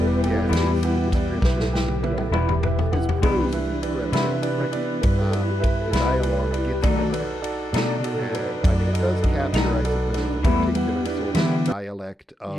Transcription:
Already playing: fingered electric bass E1, tonewheel organ G3 B3 E4, horn section G3 B3 E4 G4, grand piano E4 G4 B4 D5
0.07 tonewheel organ B4
0.23 grand piano E4 G4 B4 G5, tonewheel organ A4, ride
0.42 tonewheel organ A4
0.50 fingered electric bass E2, clean electric guitar E3 G3 B3 E4, grand piano E4 G4 B4 D5, ride
0.55 tonewheel organ G4, snare
0.83 tonewheel organ G3, grand piano E4 G4 B4 F#5, ride
0.87 tonewheel organ E4
1.12 tonewheel organ G3 B3 E4, grand piano E4 G4 B4 D5, kick, ride
1.41 fingered electric bass B1, grand piano E4 G4 B4 E5, tonewheel organ A#4, kick, snare
1.45 tonewheel organ B4
1.60 tonewheel organ A4, snare
1.72 grand piano E4 G4 B4 G5, tonewheel organ E4, snare
1.88 tonewheel organ G4, high tom
2.02 grand piano E4 G4 B4 E5, tonewheel organ A#4, high tom
2.06 tonewheel organ B4
2.18 tonewheel organ A4, mid tom
2.31 fingered electric bass E1, clean electric guitar E3 G3 B3 E4, grand piano E4 G4 B4 E5, mid tom
2.36 tonewheel organ E4
2.49 tonewheel organ G4, mid tom
2.61 grand piano E4 G4 B4 E5, tonewheel organ A#4, mid tom
2.65 tonewheel organ B4
2.79 tonewheel organ A4, floor tom
2.92 grand piano E4 G4 B4 F#5, floor tom
2.96 tonewheel organ E4
3.09 tonewheel organ G4, floor tom
3.22 fingered electric bass C2, clean electric guitar C3 G3 B3 E4, tonewheel organ E3 B3 D4 G4, horn section B3 E4 B4, grand piano E4 G4 B4 D5, kick, ride
3.52 grand piano E4 G4 B4 E5, ride
3.82 grand piano E4 G4 B4 D5, ride
4.12 fingered electric bass C3, clean electric guitar C3 G3 B3 E4, grand piano E4 G4 B4 E5, snare, ride
4.42 grand piano E4 G4 B4 D5, ride
4.71 tonewheel organ E3 B3 D4, grand piano E4 G4 B4 D5, ride
5.01 fingered electric bass G2, grand piano E4 G4 B4 D5, tonewheel organ A#4, kick, ride
5.06 tonewheel organ B4
5.21 tonewheel organ A4
5.31 grand piano E4 G4 B4 D5, ride
5.37 tonewheel organ E4
5.51 tonewheel organ G4
5.60 grand piano E4 G4 B4 E5, tonewheel organ A#4, kick, ride
5.66 tonewheel organ B4
5.81 tonewheel organ A4
5.91 fingered electric bass C2, clean electric guitar C3 B3 E4, grand piano E4 G4 B4 E5, ride
5.95 clean electric guitar G3, tonewheel organ E4, snare
6.12 tonewheel organ G4
6.22 grand piano E4 G4 B4 D5, tonewheel organ A#4, ride
6.28 tonewheel organ B4
6.42 tonewheel organ A4
6.51 grand piano E4 G4 B4 D5, ride
6.58 tonewheel organ E4
6.71 tonewheel organ G4
6.83 fingered electric bass B1, clean electric guitar B2 A3 D4 D#4, tonewheel organ D#3 A3 D5, horn section A3 D4 D#4 A4, grand piano D#4 F#4 A4 D5, kick, ride
6.87 tonewheel organ F#4
7.12 grand piano D#4 F#4 A4 B4, ride
7.41 grand piano D#4 F#4 A4 D5, ride
7.72 fingered electric bass B2, clean electric guitar B2 A3 D4 D#4, grand piano D#4 F#4 A4 D5, ride
7.76 tonewheel organ D5, snare
8.04 grand piano D#4 F#4 A4 D5, tonewheel organ A4, ride
8.32 grand piano D#4 F#4 A4 D5, tonewheel organ B4, ride
8.62 fingered electric bass F#2, horn section B3 B4, grand piano D#4 F#4 A4 D5, tonewheel organ D5, kick, ride
8.93 grand piano D#4 F#4 A4 D#5, tonewheel organ A4, ride
9.22 tonewheel organ D4, grand piano D#4 F#4 A4 D#5, kick, ride
9.52 fingered electric bass B1, clean electric guitar B2 A3 D4 D#4, grand piano D#4 F#4 A4 D#5, tonewheel organ D#4, snare, ride
9.84 grand piano D#4 F#4 A4 D5, tonewheel organ A4, ride
10.14 tonewheel organ D4, grand piano D#4 F#4 A4 D5, snare, ride
10.43 fingered electric bass E2, clean electric guitar E3 G3 B3 E4, tonewheel organ E3 G3 B3, horn section G3 B3 E4 G4, grand piano E4 G4 B4 E5, kick, ride
10.49 tonewheel organ A3
10.75 tonewheel organ B3, grand piano E4 G4 B4 F#5, ride
11.05 tonewheel organ D4, grand piano E4 G4 B4 D5, ride
11.35 tonewheel organ D3 B3, fingered electric bass E3, clean electric guitar E3 G3 B3 E4, grand piano E4 G4 B4 E5, snare, ride
11.66 grand piano E4 G4 B4 D5, ride

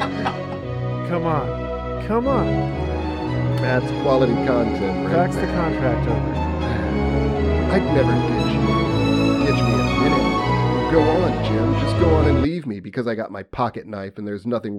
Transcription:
Already playing: double bass section F#1, cello section F#2, violin section D#4 D#5 E5, viola section F#4
0.10 violin section F#4 A#4 D#5
0.36 violin section E4 C#5
0.63 double bass section B1, cello section B2, violin section B3 F#4 B4, viola section D#5
0.72 violin section C#5
0.80 violin section B4
0.90 violin section D#4 B4
1.16 violin section B3 F#4, viola section D#5
1.43 violin section D#4 B4, viola section E5
1.70 violin section B3 F#4
1.96 violin section D#4 B4, viola section D#5
2.22 double bass section C#2, cello section C#3, viola section G#3 E4, violin section E4 C#5 E5
2.50 violin section F#5
2.75 double bass section D#2, cello section D#3, viola section F#3 D#4, violin section F#4 B4 G#5
3.02 violin section A5
3.26 double bass section B1, cello section B2, viola section E3, violin section G#4 C#5 B5
3.53 violin section A5
3.77 double bass section C#2, cello section C#3, viola section D#3 D#4, violin section B4 G#5
4.02 viola section C#4
4.28 double bass section D#2, cello section D#3, viola section F#3, violin section A4 F#5
4.79 double bass section C#2, cello section C#3, viola section C#4, violin section A4
5.06 violin section B4
5.31 double bass section C2, cello section C3, viola section D#4, violin section C5 D#5
5.57 violin section E5
5.82 double bass section C#2, cello section C#3, violin section D#4 F#5
6.09 violin section G#5
6.33 double bass section D#2, cello section D#3, viola section F#3 C4, violin section C5 A5
6.61 violin section G#5
6.84 double bass section C#2, cello section C#3, viola section G#3 C#4, violin section G#4 F#5
7.10 viola section A3
7.35 double bass section D#2, cello section D#3, viola section G#3 B3, violin section G#4 E5
7.61 viola section F#3
7.86 double bass section B1, cello section B2, viola section E3, violin section E4 G#4 G#5
8.12 viola section D#3
8.37 double bass section C#2, cello section C#3, viola section E3 A3, violin section E4 A4 E6
8.64 violin section C#6
8.89 double bass section A1, cello section A2, viola section C#4, violin section A4 B4 E6
9.15 violin section C#5
9.39 double bass section B1, cello section B2, viola section F#3 B3, violin section F#4 D#5 D#6
9.65 viola section B3
9.91 double bass section A1, cello section A2, viola section C#4, violin section A4 F#5 C#6
10.16 viola section D#4
10.42 double bass section B1, cello section B2, viola section D#3, violin section G#4 B4 B5
10.69 violin section F#4
10.94 double bass section A1, cello section A2, violin section C#5 A5
11.20 violin section D#5
11.45 double bass section G#1, cello section G#2, viola section E3 E4, violin section E4 C#5
11.70 violin section D#5
11.96 double bass section E1, cello section E2, viola section G#3, violin section E5
12.23 violin section F#5

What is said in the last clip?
Come on, come on, That's quality content right fax there. the contract over. I'd never ditch you, Will. Ditch me in a minute. Well, go on, Jim. Just go on and leave me because I got my pocket knife and there's nothing